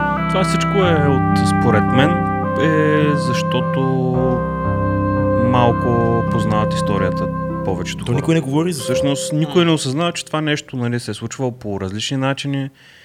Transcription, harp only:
Already playing: C2 G2 E3 G3 C4
0.39 G3
0.83 G2
1.31 G3
1.87 C4
2.43 G3
3.01 E3
3.60 G3
4.14 C2
4.64 G2
5.16 C3
5.69 E3
6.27 G3
6.88 C4
7.50 E4
8.15 G4
8.80 C5

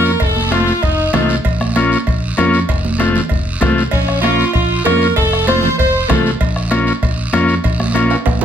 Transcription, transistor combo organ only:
Already playing: A#3 C#4 F4
0.51 A3 C4 F4
1.13 A3 C4 F4
1.76 A#3 C#4 F4
2.37 A#3 C#4 F4
2.98 A3 C4 F4
3.61 A3 C4 F4
4.23 A#3 C#4 F4
4.86 A#3 C#4 F4
5.47 A3 C4 F4
6.08 A3 C4 F4
6.71 A#3 C#4 F4
7.33 A#3 C#4 F4
7.94 A#3 C#4 F4

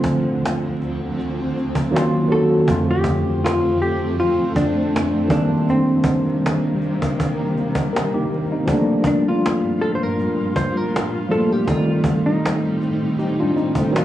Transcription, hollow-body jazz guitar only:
Already playing: C4
2.32 A4
2.91 G4
3.45 F4
3.82 G4
4.20 F4
4.56 D4
5.32 D4
5.70 C4
9.07 D4
9.28 F4
9.81 A4
9.95 C5
10.03 A#4
10.56 C5
10.77 A#4
11.31 A4
11.52 G4
11.68 F4
12.26 D#4

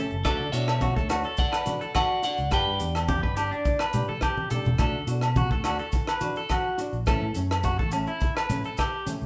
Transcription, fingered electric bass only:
0.12 F#1
0.25 D2
0.40 D3
0.53 B2
0.96 D2
2.38 C#2
2.52 G1
2.67 G2
2.80 E2
3.23 G1
4.65 E1
4.79 D2
4.94 D3
5.07 B2
5.51 D2
6.93 A#1
7.08 A1
7.22 A2
7.36 F#2
7.79 A1
9.22 C#2

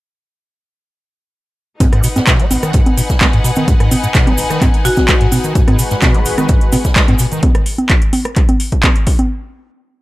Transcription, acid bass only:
1.80 G#2
1.92 G#2
2.04 B2
2.16 G#2
2.27 B2
2.40 G#3
2.51 G#1
2.63 D#3
2.74 G#2
2.97 B2
3.21 G#3
3.33 G#2
3.44 B2
3.57 D#3
3.68 G#2
3.80 G#2
3.91 B2
4.03 G#2
4.14 B2
4.27 G#3
4.38 G#1
4.50 D#3
4.62 G#2
4.85 B2
5.08 G#3
5.21 G#2
5.32 B2
5.44 D#3
5.55 G#2
5.68 G#2
5.79 B2
5.91 G#2
6.02 B2
6.15 G#3
6.26 G#1
6.38 D#3
6.49 G#2
6.73 B2
6.96 G#3
7.08 G#2
7.20 B2
7.32 D#3

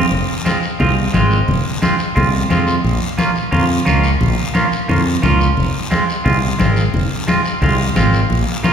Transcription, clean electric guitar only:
0.45 G#3 C4 F4
0.79 G#3 C4 F4
1.13 G#3 C4 F4
1.82 G#3 C4 F4
2.15 G#3 C4 F4
2.50 G#3 C4 F4
3.18 A#3 C#4 F4
3.51 A#3 C#4 F4
3.85 A#3 C#4 F4
4.54 A#3 C#4 F4
4.88 A#3 C#4 F4
5.22 A#3 C#4 F4
5.91 G#3 C4 F4
6.24 G#3 C4 F4
6.58 G#3 C4 F4
7.27 G#3 C4 F4
7.62 G#3 C4 F4
7.96 G#3 C4 F4
8.63 A#3 C#4 F4

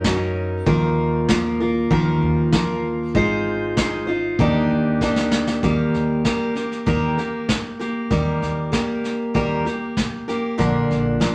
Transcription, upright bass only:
Already playing: F#2
0.67 D#2
1.91 D#2
2.22 D#2
3.15 G#1
4.39 D#2
4.70 D#2
5.63 D#2
5.95 D#2
6.87 D#2
8.11 D#2
8.42 D#2
9.35 D#2
10.59 A#1
10.90 A#1

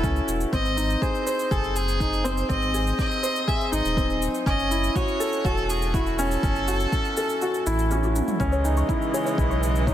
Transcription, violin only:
Already playing: A4
0.54 D#5
1.02 C5
1.51 A4
1.76 G#4
2.25 C5
2.50 D#5
2.99 D#5
3.48 E5
3.73 D#5
4.46 D#5
4.95 C#5
5.45 A4
5.70 G#4
5.94 F#4
6.19 A4

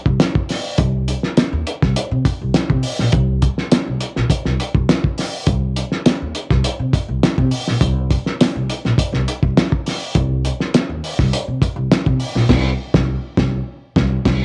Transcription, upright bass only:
0.06 C2
0.78 C2
1.37 muted upright bass stroke
1.53 D#2
1.83 C2
2.11 C3
2.41 C2
2.70 C3
2.99 A#1
3.13 C2
3.72 muted upright bass stroke
3.87 C2
4.17 A#1
4.30 muted upright bass stroke
4.45 C2
4.75 C2
5.47 C2
6.06 muted upright bass stroke
6.22 D#2
6.51 C2
6.79 C3
7.08 C2
7.38 C3
7.68 A#1
7.81 C2
8.40 muted upright bass stroke
8.56 C2
8.85 A#1
8.98 muted upright bass stroke
9.13 C2
9.43 C2
10.15 C2
10.73 muted upright bass stroke
10.89 D#2
11.19 C2
11.48 C3
11.76 C2
12.07 C3
12.35 A#1
12.50 C2
12.94 C2
13.38 C2
13.96 C2
14.26 C2

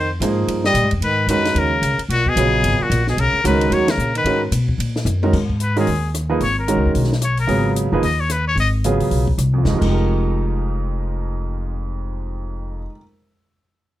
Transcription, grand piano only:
0.21 F3 A#3 D#4 G#4 C5
1.29 D#3 G#3 C#4 F#4 A#4
2.37 C#3 F#3 B3 F4 G#4
3.45 D#3 G#3 C#4 F#4 A#4
4.26 D#3 G#3 C#4 F#4 A#4
5.23 D#3 G#3 C#4 F#4 A#4
5.76 D#3 G#3 C#4 F#4 A#4
6.29 F3 A#3 D#4 G#4 B4
6.68 D#3 G#3 C#4 F#4 A#4
7.47 C#3 F#3 B3 F4 G#4
7.93 F3 A#3 D#4 G#4 B4
8.85 C#3 F#3 B3 F4 G#4
9.53 F2
9.58 F3
9.63 G#3
9.68 F2 D#4
9.73 F3 G4
9.78 G#3 A#4
9.84 D#4
9.90 G4
9.94 A#4

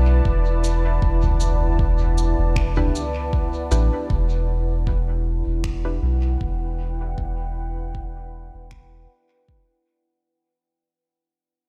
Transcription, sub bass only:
Already playing: B1
0.25 E1
1.02 E1
2.38 E1
3.71 A1
4.10 E1
5.46 E1
6.02 B1
6.41 E1
7.18 E1
8.54 E1

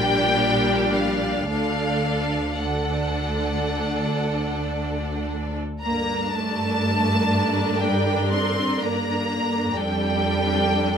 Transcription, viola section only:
Already playing: G3 D4
1.52 D3 D4
2.61 D3 D4
5.83 D3 D4
9.77 D3 D4

